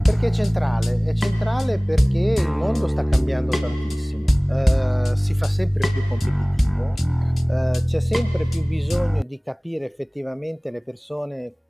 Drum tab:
HH |xxxxxx|xxxxxx|xxxxxx|xxxxxx|
SD |---r--|---r--|---r--|---r--|
BD |o----o|--o--o|o----o|------|